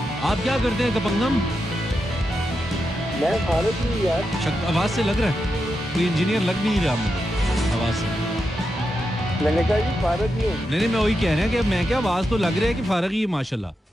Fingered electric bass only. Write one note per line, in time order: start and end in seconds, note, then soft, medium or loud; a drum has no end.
0.06 0.31 D2 medium
0.29 0.45 A1 loud
0.47 0.64 A1 loud
0.69 0.85 A1 loud
0.89 1.05 A1 medium
1.09 1.25 A1 loud
1.30 1.45 E1 loud
1.50 1.66 A1 medium
1.69 1.85 A1 medium
1.91 2.06 E1 loud
2.10 2.26 E1 medium
2.29 2.46 E1 loud
2.52 2.67 E1 medium
2.71 2.87 E1 medium
2.90 3.07 B1 medium
3.11 3.27 D2 medium
3.31 3.47 E1 medium
3.53 3.69 A1 loud
3.71 3.87 A1 medium
3.92 4.08 A1 loud
4.12 4.28 A1 medium
4.31 4.47 A1 medium
4.52 4.69 E1 loud
4.73 4.89 A1 loud
4.93 5.09 A1 loud
5.14 5.30 D2 loud
5.33 5.49 D2 medium
5.54 5.70 D2 medium
5.74 5.90 D2 medium
5.94 6.10 D2 loud
6.14 6.30 A2 medium
6.34 6.51 B2 medium
6.55 6.78 D2 loud
6.76 6.92 A1 loud
6.96 7.12 A1 medium
7.16 7.32 A1 loud
7.38 7.53 A1 medium
7.57 7.73 A1 medium
7.77 7.93 E1 medium
7.97 8.13 A1 loud
8.18 8.33 A#1 loud
8.39 8.55 B1 loud
8.58 8.74 B1 medium
8.78 8.94 B1 medium
8.98 9.14 B1 medium
9.18 9.34 B1 loud
9.38 9.54 F#2 medium
9.58 9.74 A2 medium
9.80 9.96 B1 loud
10.00 10.19 B1 loud
10.21 10.39 B1 medium
10.41 10.59 D2 loud
10.62 muted fingered electric bass stroke soft
10.81 11.00 B1 loud
11.02 11.20 A1 medium
11.21 11.40 E2 loud
11.42 11.61 F#2 medium
11.62 11.81 B1 loud
11.83 12.01 D2 loud
12.01 muted fingered electric bass stroke soft
12.23 12.42 B1 medium
12.44 12.62 A2 loud
12.64 12.83 B1 medium
12.83 muted fingered electric bass stroke soft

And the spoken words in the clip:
आप क्या करते हैं गपंगम? मैं फारग ही यार। शक, आवाज़ से लग रहा है। कोई इंजीनियर लग नहीं रहा मुझे। आवाज़ से। मैंने कहा जी फारग ही हूँ। नहीं नहीं मैं वही कह रहा हूँ कि मैं क्या आवाज़ तो लग रहा है कि फारग ही है माशाल्लाह।